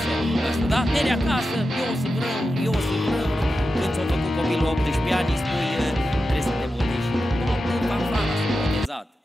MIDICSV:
0, 0, Header, 1, 5, 480
1, 0, Start_track
1, 0, Tempo, 338983
1, 27, Time_signature, 4, 2, 24, 8
1, 12539, End_track
2, 0, Start_track
2, 0, Title_t, "Distorted electric guitar"
2, 0, Program_c, 0, 30
2, 20, Note_on_c, 0, 51, 90
2, 37, Note_on_c, 0, 55, 96
2, 40, Note_on_c, 0, 58, 116
2, 250, Note_off_c, 0, 51, 0
2, 258, Note_off_c, 0, 55, 0
2, 260, Note_off_c, 0, 58, 0
2, 278, Note_on_c, 0, 51, 76
2, 283, Note_on_c, 0, 55, 83
2, 490, Note_off_c, 0, 51, 0
2, 492, Note_off_c, 0, 55, 0
2, 506, Note_on_c, 0, 51, 84
2, 525, Note_on_c, 0, 55, 98
2, 532, Note_on_c, 0, 58, 107
2, 734, Note_off_c, 0, 51, 0
2, 743, Note_off_c, 0, 55, 0
2, 747, Note_off_c, 0, 58, 0
2, 765, Note_on_c, 0, 51, 75
2, 771, Note_on_c, 0, 55, 93
2, 974, Note_off_c, 0, 51, 0
2, 976, Note_off_c, 0, 55, 0
2, 1009, Note_on_c, 0, 55, 101
2, 1014, Note_on_c, 0, 51, 87
2, 1204, Note_off_c, 0, 51, 0
2, 1211, Note_off_c, 0, 55, 0
2, 1221, Note_on_c, 0, 51, 83
2, 1228, Note_on_c, 0, 55, 89
2, 1234, Note_on_c, 0, 58, 93
2, 1446, Note_off_c, 0, 51, 0
2, 1456, Note_off_c, 0, 55, 0
2, 1459, Note_off_c, 0, 58, 0
2, 1463, Note_on_c, 0, 51, 87
2, 1479, Note_on_c, 0, 55, 85
2, 1683, Note_off_c, 0, 51, 0
2, 1692, Note_off_c, 0, 55, 0
2, 1711, Note_on_c, 0, 55, 77
2, 1712, Note_on_c, 0, 51, 70
2, 1928, Note_off_c, 0, 55, 0
2, 1929, Note_off_c, 0, 51, 0
2, 1940, Note_on_c, 0, 53, 94
2, 1952, Note_on_c, 0, 57, 96
2, 1960, Note_on_c, 0, 60, 116
2, 2163, Note_off_c, 0, 53, 0
2, 2166, Note_off_c, 0, 57, 0
2, 2180, Note_on_c, 0, 53, 71
2, 2182, Note_off_c, 0, 60, 0
2, 2183, Note_on_c, 0, 57, 87
2, 2390, Note_off_c, 0, 53, 0
2, 2404, Note_off_c, 0, 57, 0
2, 2407, Note_on_c, 0, 53, 88
2, 2422, Note_on_c, 0, 57, 99
2, 2437, Note_on_c, 0, 60, 107
2, 2646, Note_off_c, 0, 53, 0
2, 2654, Note_off_c, 0, 57, 0
2, 2661, Note_off_c, 0, 60, 0
2, 2671, Note_on_c, 0, 53, 74
2, 2675, Note_on_c, 0, 57, 84
2, 2888, Note_off_c, 0, 53, 0
2, 2891, Note_off_c, 0, 57, 0
2, 2908, Note_on_c, 0, 53, 86
2, 2908, Note_on_c, 0, 57, 99
2, 3106, Note_off_c, 0, 53, 0
2, 3118, Note_off_c, 0, 57, 0
2, 3123, Note_on_c, 0, 53, 89
2, 3135, Note_on_c, 0, 57, 89
2, 3145, Note_on_c, 0, 60, 98
2, 3357, Note_off_c, 0, 53, 0
2, 3359, Note_off_c, 0, 57, 0
2, 3374, Note_on_c, 0, 53, 77
2, 3375, Note_off_c, 0, 60, 0
2, 3376, Note_on_c, 0, 57, 93
2, 3601, Note_off_c, 0, 53, 0
2, 3601, Note_off_c, 0, 57, 0
2, 3627, Note_on_c, 0, 53, 78
2, 3634, Note_on_c, 0, 57, 82
2, 3847, Note_off_c, 0, 53, 0
2, 3851, Note_off_c, 0, 57, 0
2, 11523, Note_on_c, 0, 44, 104
2, 11536, Note_on_c, 0, 51, 100
2, 11549, Note_on_c, 0, 56, 112
2, 11565, Note_on_c, 0, 60, 92
2, 11576, Note_on_c, 0, 63, 102
2, 12539, Note_off_c, 0, 44, 0
2, 12539, Note_off_c, 0, 51, 0
2, 12539, Note_off_c, 0, 56, 0
2, 12539, Note_off_c, 0, 60, 0
2, 12539, Note_off_c, 0, 63, 0
2, 12539, End_track
3, 0, Start_track
3, 0, Title_t, "Distorted electric guitar"
3, 0, Program_c, 1, 30
3, 40, Note_on_c, 1, 51, 87
3, 42, Note_on_c, 1, 58, 97
3, 55, Note_on_c, 1, 63, 101
3, 260, Note_off_c, 1, 51, 0
3, 261, Note_off_c, 1, 58, 0
3, 267, Note_off_c, 1, 63, 0
3, 286, Note_on_c, 1, 51, 75
3, 290, Note_on_c, 1, 58, 88
3, 494, Note_off_c, 1, 51, 0
3, 496, Note_off_c, 1, 58, 0
3, 528, Note_on_c, 1, 51, 84
3, 531, Note_on_c, 1, 58, 99
3, 542, Note_on_c, 1, 63, 107
3, 739, Note_off_c, 1, 51, 0
3, 746, Note_off_c, 1, 58, 0
3, 751, Note_off_c, 1, 63, 0
3, 756, Note_on_c, 1, 51, 83
3, 761, Note_on_c, 1, 58, 85
3, 969, Note_off_c, 1, 51, 0
3, 972, Note_off_c, 1, 58, 0
3, 994, Note_on_c, 1, 51, 86
3, 1009, Note_on_c, 1, 58, 97
3, 1208, Note_off_c, 1, 51, 0
3, 1216, Note_off_c, 1, 58, 0
3, 1248, Note_on_c, 1, 51, 100
3, 1260, Note_on_c, 1, 58, 102
3, 1275, Note_on_c, 1, 63, 111
3, 1466, Note_off_c, 1, 51, 0
3, 1471, Note_off_c, 1, 58, 0
3, 1479, Note_off_c, 1, 63, 0
3, 1497, Note_on_c, 1, 51, 83
3, 1508, Note_on_c, 1, 58, 86
3, 1697, Note_off_c, 1, 51, 0
3, 1706, Note_off_c, 1, 58, 0
3, 1714, Note_on_c, 1, 51, 71
3, 1723, Note_on_c, 1, 58, 76
3, 1929, Note_off_c, 1, 51, 0
3, 1934, Note_off_c, 1, 58, 0
3, 1942, Note_on_c, 1, 41, 92
3, 1948, Note_on_c, 1, 48, 97
3, 1955, Note_on_c, 1, 53, 94
3, 2159, Note_off_c, 1, 41, 0
3, 2160, Note_off_c, 1, 48, 0
3, 2176, Note_on_c, 1, 41, 71
3, 2177, Note_on_c, 1, 48, 83
3, 2180, Note_off_c, 1, 53, 0
3, 2401, Note_off_c, 1, 41, 0
3, 2401, Note_off_c, 1, 48, 0
3, 2427, Note_on_c, 1, 41, 99
3, 2430, Note_on_c, 1, 48, 95
3, 2443, Note_on_c, 1, 53, 105
3, 2656, Note_off_c, 1, 41, 0
3, 2658, Note_off_c, 1, 48, 0
3, 2664, Note_off_c, 1, 53, 0
3, 2671, Note_on_c, 1, 41, 84
3, 2682, Note_on_c, 1, 48, 90
3, 2889, Note_off_c, 1, 41, 0
3, 2894, Note_off_c, 1, 48, 0
3, 2904, Note_on_c, 1, 41, 79
3, 2912, Note_on_c, 1, 48, 85
3, 3125, Note_off_c, 1, 41, 0
3, 3129, Note_off_c, 1, 48, 0
3, 3141, Note_on_c, 1, 41, 90
3, 3151, Note_on_c, 1, 48, 106
3, 3159, Note_on_c, 1, 53, 114
3, 3373, Note_off_c, 1, 41, 0
3, 3378, Note_off_c, 1, 48, 0
3, 3382, Note_off_c, 1, 53, 0
3, 3414, Note_on_c, 1, 41, 83
3, 3418, Note_on_c, 1, 48, 94
3, 3620, Note_off_c, 1, 41, 0
3, 3622, Note_off_c, 1, 48, 0
3, 3645, Note_on_c, 1, 41, 76
3, 3649, Note_on_c, 1, 48, 86
3, 3854, Note_off_c, 1, 41, 0
3, 3858, Note_off_c, 1, 48, 0
3, 3859, Note_on_c, 1, 44, 93
3, 3892, Note_on_c, 1, 51, 102
3, 3904, Note_on_c, 1, 56, 95
3, 4813, Note_off_c, 1, 44, 0
3, 4829, Note_off_c, 1, 51, 0
3, 4835, Note_off_c, 1, 56, 0
3, 4836, Note_on_c, 1, 44, 87
3, 4860, Note_on_c, 1, 51, 87
3, 4874, Note_on_c, 1, 56, 94
3, 5781, Note_off_c, 1, 44, 0
3, 5789, Note_off_c, 1, 51, 0
3, 5800, Note_off_c, 1, 56, 0
3, 5806, Note_on_c, 1, 51, 85
3, 5828, Note_on_c, 1, 58, 93
3, 5848, Note_on_c, 1, 63, 99
3, 6736, Note_off_c, 1, 51, 0
3, 6753, Note_on_c, 1, 51, 90
3, 6757, Note_off_c, 1, 58, 0
3, 6773, Note_on_c, 1, 58, 84
3, 6790, Note_off_c, 1, 63, 0
3, 6796, Note_on_c, 1, 63, 85
3, 7458, Note_off_c, 1, 51, 0
3, 7469, Note_off_c, 1, 58, 0
3, 7479, Note_on_c, 1, 48, 96
3, 7480, Note_off_c, 1, 63, 0
3, 7502, Note_on_c, 1, 55, 99
3, 7527, Note_on_c, 1, 60, 113
3, 8410, Note_off_c, 1, 60, 0
3, 8422, Note_off_c, 1, 48, 0
3, 8427, Note_on_c, 1, 60, 103
3, 8433, Note_off_c, 1, 55, 0
3, 8452, Note_on_c, 1, 55, 83
3, 8468, Note_on_c, 1, 48, 76
3, 9375, Note_off_c, 1, 60, 0
3, 9387, Note_off_c, 1, 55, 0
3, 9395, Note_off_c, 1, 48, 0
3, 9619, Note_on_c, 1, 46, 96
3, 9635, Note_on_c, 1, 53, 101
3, 9656, Note_on_c, 1, 58, 102
3, 10555, Note_off_c, 1, 46, 0
3, 10572, Note_on_c, 1, 46, 81
3, 10573, Note_off_c, 1, 53, 0
3, 10589, Note_off_c, 1, 58, 0
3, 10590, Note_on_c, 1, 53, 90
3, 10609, Note_on_c, 1, 58, 101
3, 11527, Note_off_c, 1, 46, 0
3, 11536, Note_off_c, 1, 53, 0
3, 11537, Note_on_c, 1, 44, 86
3, 11545, Note_off_c, 1, 58, 0
3, 11568, Note_on_c, 1, 51, 92
3, 11589, Note_on_c, 1, 56, 95
3, 12467, Note_off_c, 1, 44, 0
3, 12484, Note_on_c, 1, 44, 79
3, 12495, Note_off_c, 1, 51, 0
3, 12515, Note_off_c, 1, 56, 0
3, 12539, Note_off_c, 1, 44, 0
3, 12539, End_track
4, 0, Start_track
4, 0, Title_t, "Picked electric bass"
4, 0, Program_c, 2, 34
4, 44, Note_on_c, 2, 39, 91
4, 204, Note_off_c, 2, 39, 0
4, 275, Note_on_c, 2, 39, 93
4, 438, Note_off_c, 2, 39, 0
4, 512, Note_on_c, 2, 39, 96
4, 842, Note_off_c, 2, 39, 0
4, 992, Note_on_c, 2, 39, 93
4, 1157, Note_off_c, 2, 39, 0
4, 1232, Note_on_c, 2, 39, 93
4, 1397, Note_off_c, 2, 39, 0
4, 1480, Note_on_c, 2, 39, 93
4, 1642, Note_off_c, 2, 39, 0
4, 1707, Note_on_c, 2, 39, 104
4, 1874, Note_off_c, 2, 39, 0
4, 3875, Note_on_c, 2, 32, 93
4, 4040, Note_off_c, 2, 32, 0
4, 4121, Note_on_c, 2, 44, 95
4, 4285, Note_off_c, 2, 44, 0
4, 4352, Note_on_c, 2, 32, 101
4, 4518, Note_off_c, 2, 32, 0
4, 4598, Note_on_c, 2, 44, 89
4, 4763, Note_off_c, 2, 44, 0
4, 4852, Note_on_c, 2, 39, 98
4, 5012, Note_off_c, 2, 39, 0
4, 5081, Note_on_c, 2, 32, 94
4, 5245, Note_off_c, 2, 32, 0
4, 5334, Note_on_c, 2, 29, 100
4, 5493, Note_off_c, 2, 29, 0
4, 5567, Note_on_c, 2, 41, 100
4, 5728, Note_off_c, 2, 41, 0
4, 5802, Note_on_c, 2, 39, 97
4, 5965, Note_off_c, 2, 39, 0
4, 6051, Note_on_c, 2, 39, 93
4, 6211, Note_off_c, 2, 39, 0
4, 6293, Note_on_c, 2, 46, 101
4, 6452, Note_off_c, 2, 46, 0
4, 6523, Note_on_c, 2, 39, 88
4, 6686, Note_off_c, 2, 39, 0
4, 6765, Note_on_c, 2, 36, 100
4, 6927, Note_off_c, 2, 36, 0
4, 6997, Note_on_c, 2, 46, 94
4, 7162, Note_off_c, 2, 46, 0
4, 7252, Note_on_c, 2, 39, 102
4, 7411, Note_off_c, 2, 39, 0
4, 7483, Note_on_c, 2, 36, 107
4, 7645, Note_off_c, 2, 36, 0
4, 7707, Note_on_c, 2, 36, 104
4, 7875, Note_off_c, 2, 36, 0
4, 7934, Note_on_c, 2, 48, 99
4, 8106, Note_off_c, 2, 48, 0
4, 8179, Note_on_c, 2, 36, 93
4, 8349, Note_off_c, 2, 36, 0
4, 8442, Note_on_c, 2, 48, 88
4, 8604, Note_off_c, 2, 48, 0
4, 8673, Note_on_c, 2, 43, 102
4, 8839, Note_off_c, 2, 43, 0
4, 8915, Note_on_c, 2, 36, 94
4, 9080, Note_off_c, 2, 36, 0
4, 9149, Note_on_c, 2, 34, 99
4, 9316, Note_off_c, 2, 34, 0
4, 9386, Note_on_c, 2, 36, 104
4, 9554, Note_off_c, 2, 36, 0
4, 9634, Note_on_c, 2, 34, 97
4, 9799, Note_off_c, 2, 34, 0
4, 9861, Note_on_c, 2, 34, 93
4, 10030, Note_off_c, 2, 34, 0
4, 10104, Note_on_c, 2, 41, 97
4, 10272, Note_off_c, 2, 41, 0
4, 10349, Note_on_c, 2, 34, 90
4, 10515, Note_off_c, 2, 34, 0
4, 10594, Note_on_c, 2, 32, 92
4, 10758, Note_off_c, 2, 32, 0
4, 10827, Note_on_c, 2, 41, 90
4, 10994, Note_off_c, 2, 41, 0
4, 11065, Note_on_c, 2, 34, 97
4, 11232, Note_off_c, 2, 34, 0
4, 11300, Note_on_c, 2, 34, 104
4, 11469, Note_off_c, 2, 34, 0
4, 11546, Note_on_c, 2, 32, 91
4, 11713, Note_off_c, 2, 32, 0
4, 11800, Note_on_c, 2, 44, 90
4, 11962, Note_off_c, 2, 44, 0
4, 12029, Note_on_c, 2, 32, 99
4, 12195, Note_off_c, 2, 32, 0
4, 12263, Note_on_c, 2, 44, 85
4, 12431, Note_off_c, 2, 44, 0
4, 12539, End_track
5, 0, Start_track
5, 0, Title_t, "Drums"
5, 21, Note_on_c, 9, 49, 99
5, 163, Note_off_c, 9, 49, 0
5, 492, Note_on_c, 9, 46, 60
5, 498, Note_on_c, 9, 38, 113
5, 634, Note_off_c, 9, 46, 0
5, 639, Note_off_c, 9, 38, 0
5, 867, Note_on_c, 9, 36, 87
5, 987, Note_on_c, 9, 46, 68
5, 989, Note_off_c, 9, 36, 0
5, 989, Note_on_c, 9, 36, 97
5, 1129, Note_off_c, 9, 46, 0
5, 1131, Note_off_c, 9, 36, 0
5, 1228, Note_on_c, 9, 36, 91
5, 1369, Note_off_c, 9, 36, 0
5, 1463, Note_on_c, 9, 46, 66
5, 1469, Note_on_c, 9, 38, 121
5, 1605, Note_off_c, 9, 46, 0
5, 1611, Note_off_c, 9, 38, 0
5, 1708, Note_on_c, 9, 36, 87
5, 1849, Note_off_c, 9, 36, 0
5, 3872, Note_on_c, 9, 49, 126
5, 3877, Note_on_c, 9, 36, 119
5, 4014, Note_off_c, 9, 49, 0
5, 4018, Note_off_c, 9, 36, 0
5, 4352, Note_on_c, 9, 46, 69
5, 4358, Note_on_c, 9, 38, 115
5, 4494, Note_off_c, 9, 46, 0
5, 4499, Note_off_c, 9, 38, 0
5, 4603, Note_on_c, 9, 36, 95
5, 4744, Note_off_c, 9, 36, 0
5, 4842, Note_on_c, 9, 36, 117
5, 4850, Note_on_c, 9, 46, 72
5, 4984, Note_off_c, 9, 36, 0
5, 4991, Note_off_c, 9, 46, 0
5, 5079, Note_on_c, 9, 36, 93
5, 5220, Note_off_c, 9, 36, 0
5, 5308, Note_on_c, 9, 46, 74
5, 5313, Note_on_c, 9, 38, 123
5, 5449, Note_off_c, 9, 46, 0
5, 5455, Note_off_c, 9, 38, 0
5, 5794, Note_on_c, 9, 46, 67
5, 5799, Note_on_c, 9, 36, 111
5, 5936, Note_off_c, 9, 46, 0
5, 5941, Note_off_c, 9, 36, 0
5, 6281, Note_on_c, 9, 46, 70
5, 6286, Note_on_c, 9, 38, 124
5, 6422, Note_off_c, 9, 46, 0
5, 6428, Note_off_c, 9, 38, 0
5, 6521, Note_on_c, 9, 36, 95
5, 6663, Note_off_c, 9, 36, 0
5, 6762, Note_on_c, 9, 36, 111
5, 6766, Note_on_c, 9, 46, 65
5, 6904, Note_off_c, 9, 36, 0
5, 6908, Note_off_c, 9, 46, 0
5, 6999, Note_on_c, 9, 36, 96
5, 7141, Note_off_c, 9, 36, 0
5, 7229, Note_on_c, 9, 46, 67
5, 7235, Note_on_c, 9, 38, 120
5, 7371, Note_off_c, 9, 46, 0
5, 7377, Note_off_c, 9, 38, 0
5, 7481, Note_on_c, 9, 36, 103
5, 7622, Note_off_c, 9, 36, 0
5, 7716, Note_on_c, 9, 57, 108
5, 7858, Note_off_c, 9, 57, 0
5, 8193, Note_on_c, 9, 46, 72
5, 8198, Note_on_c, 9, 38, 120
5, 8334, Note_off_c, 9, 46, 0
5, 8340, Note_off_c, 9, 38, 0
5, 8440, Note_on_c, 9, 36, 99
5, 8581, Note_off_c, 9, 36, 0
5, 8667, Note_on_c, 9, 46, 73
5, 8677, Note_on_c, 9, 36, 120
5, 8809, Note_off_c, 9, 46, 0
5, 8818, Note_off_c, 9, 36, 0
5, 8914, Note_on_c, 9, 36, 97
5, 9055, Note_off_c, 9, 36, 0
5, 9141, Note_on_c, 9, 46, 75
5, 9147, Note_on_c, 9, 38, 118
5, 9283, Note_off_c, 9, 46, 0
5, 9288, Note_off_c, 9, 38, 0
5, 9630, Note_on_c, 9, 46, 69
5, 9633, Note_on_c, 9, 36, 117
5, 9772, Note_off_c, 9, 46, 0
5, 9775, Note_off_c, 9, 36, 0
5, 10107, Note_on_c, 9, 46, 73
5, 10112, Note_on_c, 9, 38, 123
5, 10248, Note_off_c, 9, 46, 0
5, 10254, Note_off_c, 9, 38, 0
5, 10347, Note_on_c, 9, 36, 93
5, 10488, Note_off_c, 9, 36, 0
5, 10583, Note_on_c, 9, 36, 118
5, 10584, Note_on_c, 9, 38, 72
5, 10725, Note_off_c, 9, 36, 0
5, 10725, Note_off_c, 9, 38, 0
5, 10833, Note_on_c, 9, 38, 75
5, 10975, Note_off_c, 9, 38, 0
5, 11066, Note_on_c, 9, 38, 103
5, 11208, Note_off_c, 9, 38, 0
5, 11305, Note_on_c, 9, 38, 104
5, 11447, Note_off_c, 9, 38, 0
5, 11543, Note_on_c, 9, 36, 111
5, 11547, Note_on_c, 9, 57, 105
5, 11684, Note_off_c, 9, 36, 0
5, 11689, Note_off_c, 9, 57, 0
5, 12023, Note_on_c, 9, 46, 66
5, 12029, Note_on_c, 9, 38, 121
5, 12165, Note_off_c, 9, 46, 0
5, 12170, Note_off_c, 9, 38, 0
5, 12263, Note_on_c, 9, 36, 89
5, 12405, Note_off_c, 9, 36, 0
5, 12539, End_track
0, 0, End_of_file